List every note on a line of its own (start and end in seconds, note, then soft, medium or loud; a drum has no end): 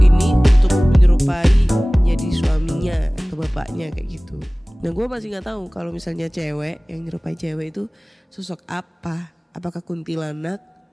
0.00 0.29 E2 medium
0.00 0.67 G3 medium
0.00 0.67 B3 medium
0.00 0.67 D4 medium
0.00 0.68 F#4 loud
0.20 open hi-hat loud
0.33 0.43 B1 medium
0.45 kick loud
0.45 snare loud
0.70 0.80 G2 medium
0.70 1.17 G3 medium
0.70 1.17 B3 medium
0.70 1.17 D4 medium
0.70 1.17 F#4 medium
0.70 open hi-hat loud
0.83 0.96 E1 medium
0.95 1.05 D2 medium
0.95 kick loud
1.20 1.30 C#3 medium
1.20 open hi-hat loud
1.33 muted fingered electric bass stroke soft
1.44 1.64 E2 medium
1.44 kick loud
1.44 snare loud
1.69 1.79 A2 medium
1.69 1.91 G3 medium
1.69 1.91 B3 medium
1.69 1.91 C#4 medium
1.69 1.91 E4 medium
1.69 open hi-hat loud
1.93 2.27 A2 medium
1.93 2.65 G3 medium
1.93 2.65 B3 medium
1.93 2.66 C#4 medium
1.93 2.66 E4 loud
1.93 kick loud
2.19 open hi-hat loud
2.32 2.41 E2 medium
2.44 kick loud
2.44 snare loud
2.68 2.79 C#3 medium
2.68 3.15 G3 medium
2.68 3.15 B3 medium
2.68 3.15 C#4 medium
2.68 3.15 E4 medium
2.68 open hi-hat loud
2.81 2.93 A1 medium
2.93 3.03 G2 medium
2.93 kick loud
3.18 3.28 F#3 medium
3.18 snare medium
3.18 open hi-hat loud
3.31 muted fingered electric bass stroke soft
3.43 3.63 A2 medium
3.43 kick medium
3.43 snare loud
3.68 3.78 A2 medium
3.68 3.89 G3 medium
3.68 3.90 B3 medium
3.68 3.90 C#4 medium
3.68 3.90 E4 medium
3.68 open hi-hat loud
3.92 4.26 F2 medium
3.92 4.64 G3 medium
3.92 4.64 A3 medium
3.92 4.64 C4 medium
3.92 4.64 E4 loud
3.92 kick loud
4.17 open hi-hat loud
4.30 4.40 C2 medium
4.42 kick medium
4.42 snare loud
4.66 4.77 A2 medium
4.66 5.13 G3 medium
4.66 5.13 A3 medium
4.66 5.14 C4 medium
4.66 5.14 E4 medium
4.66 open hi-hat loud
4.80 4.92 F1 medium
4.92 5.02 C2 medium
4.92 kick loud
5.17 5.27 D3 medium
5.17 open hi-hat medium
5.29 muted fingered electric bass stroke soft
5.41 5.61 F2 medium
5.41 kick medium
5.41 snare loud
5.66 5.76 D2 medium
5.66 5.88 F#3 medium
5.66 5.88 A3 medium
5.66 5.88 C#4 medium
5.66 5.88 E4 medium
5.66 open hi-hat loud
5.90 6.24 D2 medium
5.90 6.62 F#3 medium
5.90 6.62 A3 medium
5.90 6.62 C#4 medium
5.90 6.63 E4 loud
5.90 kick loud
6.16 open hi-hat loud
6.28 6.38 A1 medium
6.40 kick medium
6.40 snare loud
6.65 6.75 F#2 medium
6.65 7.12 F#3 medium
6.65 7.12 A3 medium
6.65 7.12 C#4 medium
6.65 7.12 E4 medium
6.65 open hi-hat loud
6.78 6.88 A1 medium
6.90 7.00 A1 medium
6.90 kick loud
7.15 7.25 A1 medium
7.15 snare medium
7.15 open hi-hat medium
7.40 kick medium
7.40 snare loud
7.52 7.86 F#3 medium
7.52 7.86 A3 medium
7.52 7.86 C#4 medium
7.52 7.86 E4 loud
7.64 7.84 D2 medium
7.64 open hi-hat loud